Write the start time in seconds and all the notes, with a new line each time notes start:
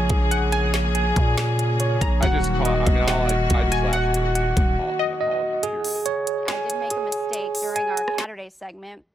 Already playing: C#3 F3 G#3 A#3 C#4 F4 G#4 C#5 F5 G#5
0.09 A#1 G#4, kick, closed hi-hat
0.31 F#5, closed hi-hat
0.52 G#5, closed hi-hat
0.74 snare, clap, closed hi-hat
0.95 G#5, closed hi-hat
1.16 A#2, kick, closed hi-hat
1.38 snare, clap, closed hi-hat
1.59 closed hi-hat
1.80 C#5, closed hi-hat
2.01 A#1 A#5, kick, closed hi-hat
2.22 D#1 D#3 F#3 A#3 D#4 F#4 F#5, kick, closed hi-hat
2.44 closed hi-hat
2.65 D#5, closed hi-hat
2.87 D#1, kick, closed hi-hat
3.08 F#5, snare, clap, closed hi-hat
3.29 closed hi-hat
3.50 D#1 F#4, kick, closed hi-hat
3.72 G#5, closed hi-hat
3.93 F#5, closed hi-hat
4.14 closed hi-hat
4.35 F#5, closed hi-hat
4.57 D#1, kick, closed hi-hat
4.99 D#5
5.21 D#5
5.63 G#4, closed hi-hat
5.84 open hi-hat
6.06 C#5, closed hi-hat
6.27 closed hi-hat
6.48 G#5, snare, clap, closed hi-hat
6.70 closed hi-hat
6.90 G#4, closed hi-hat
7.12 closed hi-hat
7.33 closed hi-hat
7.55 open hi-hat
7.76 G#5, closed hi-hat
7.97 closed hi-hat
8.08 cross-stick
8.18 snare, clap, closed hi-hat